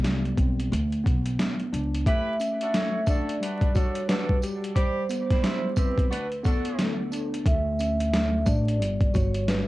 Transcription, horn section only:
2.06 2.33 E4 loud
2.06 2.33 G4 loud
2.06 2.33 B4 loud
2.62 2.72 D4 medium
2.62 2.72 F#4 medium
2.62 2.72 A4 medium
2.75 3.02 F#4 medium
2.75 3.02 A4 medium
2.75 3.02 C#5 medium
3.07 3.34 D4 medium
3.07 3.34 F#4 medium
3.07 3.34 A4 medium
3.41 3.68 D4 medium
3.41 3.68 F#4 medium
3.41 3.68 B4 medium
3.75 4.02 D4 medium
3.75 4.02 F#4 medium
3.75 4.02 A4 loud
4.09 4.36 D4 loud
4.09 4.36 F#4 loud
4.09 4.36 A4 loud
4.75 5.02 G4 loud
4.75 5.02 D5 loud
4.75 5.02 B5 loud
5.30 5.41 E4 medium
5.30 5.41 G4 medium
5.30 5.41 C5 loud
5.43 5.70 E4 medium
5.43 5.70 C5 medium
5.43 5.70 E5 loud
5.76 6.04 C4 medium
5.76 6.04 E4 medium
5.76 6.04 G4 medium
6.10 6.26 D4 medium
6.10 6.26 F#4 loud
6.10 6.26 B4 loud
6.44 6.95 D4 medium
6.44 6.95 F#4 medium
6.44 6.95 A4 medium

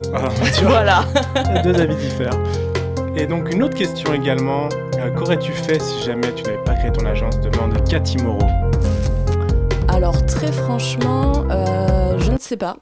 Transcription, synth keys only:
0.00 0.56 F2 loud
0.00 0.35 C3 medium
0.14 1.23 G#3 medium
0.36 0.78 C3 medium
0.58 1.44 F2 medium
0.80 1.00 C3 medium
1.01 1.65 C3 medium
1.23 2.32 C4 medium
1.45 2.30 F2 loud
1.67 2.09 C3 medium
1.88 2.97 G#3 medium
2.10 2.52 C3 medium
2.32 3.19 F2 medium
2.53 2.74 C3 medium
2.75 3.18 C3 medium
2.97 3.19 C4 medium
3.19 4.04 C3 loud
3.41 3.83 E3 medium
3.62 4.71 C4 medium
3.84 4.26 E3 medium
4.05 4.91 C3 medium
4.27 4.48 E3 medium
4.49 5.13 E3 medium
4.71 5.80 C5 medium
4.92 5.78 C3 medium
5.14 5.57 E3 medium
5.36 6.45 C4 medium
5.58 6.00 E3 medium
5.79 6.66 C3 medium
6.01 6.22 E3 medium
6.23 6.66 E3 medium
6.45 6.66 C5 medium
6.67 7.52 F2 loud
6.88 7.31 C3 medium
7.10 8.19 G#3 medium
7.32 7.74 C3 medium
7.53 8.39 F2 medium
7.75 7.96 C3 medium
7.97 8.61 C3 medium
8.19 9.27 C4 medium
8.40 9.26 F2 loud
8.62 9.04 C3 medium
8.84 9.93 G#3 medium
9.06 9.48 C3 medium
9.27 10.14 F2 medium
9.49 9.70 C3 medium
9.71 10.13 C3 medium
9.93 10.14 C4 medium
10.14 11.00 C3 loud
10.36 10.78 E3 medium
10.58 11.66 C4 medium
10.80 11.22 E3 medium
11.01 11.87 C3 medium
11.23 11.43 E3 medium
11.45 12.09 E3 medium
11.67 12.37 C5 medium
11.88 12.37 C3 loud
12.10 12.37 E3 medium
12.32 12.37 C4 medium

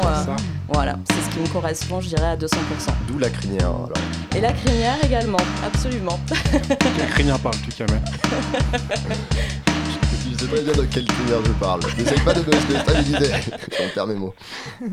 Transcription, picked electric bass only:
0.03 0.29 F#1 medium
0.39 0.64 F#1 loud
0.74 1.00 F#2 medium
1.10 1.36 A1 medium
1.45 1.71 F#1 medium
1.81 2.07 E1 medium
2.17 2.43 E1 medium
2.53 2.78 E1 medium
2.89 3.14 E1 medium
3.25 3.50 B1 medium
3.60 3.85 B2 medium
3.96 4.21 E2 medium
4.31 4.57 B1 medium
4.67 4.93 C#2 loud
5.03 5.29 C#2 loud
5.39 5.64 C#2 medium
5.74 6.00 C#2 medium
6.10 6.36 C#2 medium
6.45 6.71 D#2 medium
6.82 7.07 E2 medium
7.17 7.69 C#2 medium
7.88 8.14 C#2 medium
8.24 8.50 C#2 medium
8.60 8.86 C#2 medium
8.96 9.21 C#2 loud
9.31 9.57 C#2 medium
9.67 9.93 D#2 medium
10.03 10.54 C#2 medium
10.74 11.00 C#2 medium
11.10 11.36 C#2 medium
11.46 11.71 C#2 medium
11.81 12.07 C#2 loud
12.17 12.42 C#2 loud
12.53 12.79 D#2 medium
12.88 13.40 C#2 loud

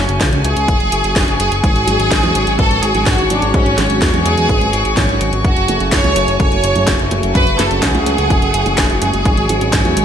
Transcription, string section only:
0.00 1.60 A3 medium
0.00 9.21 F#4 medium
0.00 5.40 G#5 medium
0.00 9.21 C#6 medium
1.63 5.41 C#5 medium
5.45 9.22 A3 medium
5.45 7.33 G#5 medium
7.35 9.24 F#5 medium
9.26 10.04 F#4 medium
9.26 10.04 C#5 medium
9.26 10.04 G#5 medium
9.26 10.04 C#6 medium

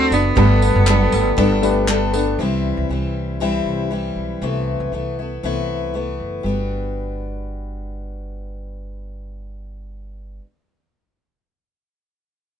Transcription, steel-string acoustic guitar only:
0.00 0.11 D3 medium
0.00 0.11 A3 medium
0.00 0.11 D4 medium
0.10 0.36 A3 medium
0.10 0.36 D4 soft
0.10 0.36 F#4 medium
0.35 0.87 G3 medium
0.35 0.87 B3 medium
0.35 0.87 D4 medium
0.35 0.88 A4 medium
0.87 1.36 G3 medium
0.87 1.37 B3 medium
0.87 1.37 D4 medium
0.87 1.37 A4 medium
1.37 1.87 G3 medium
1.37 1.87 B3 loud
1.37 1.88 D4 loud
1.37 1.89 A4 loud
1.88 2.13 G3 medium
1.88 2.13 B3 medium
1.88 2.13 D4 medium
1.88 2.12 A4 medium
2.13 2.40 B3 medium
2.13 2.39 D4 medium
2.13 2.39 A4 medium
2.39 2.90 C3 medium
2.39 2.90 E3 medium
2.39 2.90 G3 medium
2.39 2.92 C4 medium
2.39 2.92 E4 medium
2.90 3.41 E3 medium
2.90 3.40 G3 medium
2.90 3.41 C4 medium
2.90 3.42 E4 medium
3.40 3.91 C3 medium
3.40 3.90 E3 medium
3.40 3.90 G3 medium
3.40 3.92 C4 medium
3.40 3.92 E4 loud
3.91 4.42 E3 medium
3.91 4.42 G3 medium
3.91 4.43 C4 medium
3.91 4.43 E4 medium
4.42 4.92 C3 medium
4.42 4.92 E3 medium
4.42 4.92 A3 medium
4.42 4.94 B3 medium
4.42 4.93 E4 medium
4.93 5.18 E3 medium
4.93 5.18 A3 medium
4.93 5.19 B3 medium
4.93 5.17 E4 medium
5.19 5.43 A3 soft
5.19 5.44 B3 soft
5.19 5.44 E4 soft
5.43 5.94 C3 medium
5.43 5.93 E3 medium
5.43 5.94 A3 medium
5.43 5.95 B3 medium
5.43 5.95 E4 medium
5.94 6.43 E3 medium
5.94 6.45 A3 medium
5.94 6.46 B3 medium
5.94 6.46 E4 medium
6.43 10.41 G3 medium
6.43 10.44 B3 medium
6.48 10.46 D4 medium
6.48 10.47 F#4 medium

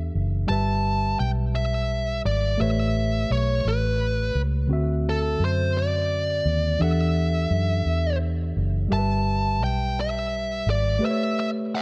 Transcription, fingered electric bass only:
0.15 0.46 F#1 medium
0.50 1.15 G1 medium
1.20 2.20 B1 medium
2.25 2.56 G#1 medium
2.60 3.26 A1 medium
3.31 3.61 B1 medium
3.65 4.31 A1 medium
4.35 4.66 C#2 medium
4.70 5.36 D2 medium
5.40 6.41 F#2 medium
6.46 6.77 D#2 medium
6.81 7.46 E2 medium
7.51 7.82 F#2 medium
7.86 8.51 E2 medium
8.57 8.87 F#1 medium
8.92 9.61 G1 medium
9.61 10.62 B1 medium
10.67 10.98 G#1 medium

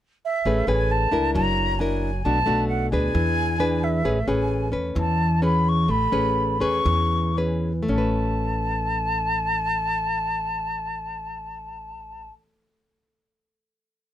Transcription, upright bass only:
0.45 0.66 A1 medium
0.67 1.09 A1 medium
1.12 1.33 C#2 medium
1.35 2.21 F#1 loud
2.25 2.46 B1 medium
2.48 2.90 B1 medium
2.93 3.14 D2 medium
3.15 4.01 E2 loud
4.05 4.26 A1 medium
4.27 4.70 A1 medium
4.73 4.94 E2 medium
4.96 5.85 E2 loud
5.88 6.11 A1 medium
6.12 6.58 A1 medium
6.62 6.84 E2 medium
6.86 7.84 E2 loud
7.88 12.29 A1 medium

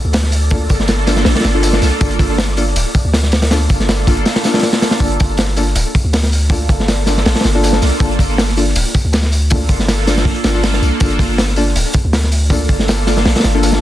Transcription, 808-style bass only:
0.04 0.68 D2 medium
0.70 1.25 G1 medium
1.26 1.35 A#1 loud
1.45 1.81 G1 medium
1.82 1.91 C2 medium
2.01 2.18 G1 loud
2.19 2.74 G1 medium
2.76 2.85 D1 medium
3.05 3.68 D2 medium
3.70 4.25 G1 medium
5.00 5.18 G1 loud
5.21 5.75 G1 medium
5.76 5.85 D1 medium
6.04 6.68 D2 medium
6.69 7.24 G1 medium
7.26 7.35 A#1 loud
7.45 7.81 G1 medium
7.82 7.91 C2 medium
8.00 8.18 G1 loud
8.19 8.74 G1 medium
8.76 8.85 D1 medium
9.05 9.68 D2 medium
9.69 10.24 G1 medium
10.25 10.34 A#1 loud
10.45 10.81 G1 medium
10.82 10.91 C2 medium
11.01 11.18 G1 loud
11.19 11.74 G1 medium
11.76 11.85 D1 medium
12.04 12.68 D2 medium
12.69 13.24 G1 medium
13.26 13.35 A#1 loud
13.45 13.81 G1 medium

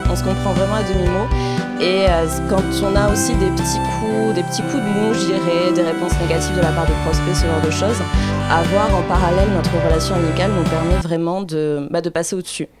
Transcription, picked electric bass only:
0.05 0.83 B1 medium
0.93 1.05 D2 medium
1.06 1.29 B1 medium
1.31 1.54 B2 medium
2.08 2.86 C2 loud
2.96 3.07 C3 medium
3.08 3.20 G2 medium
3.34 4.01 C2 medium
6.12 6.79 D2 loud
6.88 7.10 D2 loud
7.13 7.35 D3 medium
7.38 8.05 F#2 medium
8.14 8.81 G1 loud
8.90 9.01 B1 medium
9.15 9.37 D2 medium
9.40 9.84 B1 medium
9.90 10.13 C2 medium
10.15 10.82 C2 loud
10.91 11.02 C2 loud

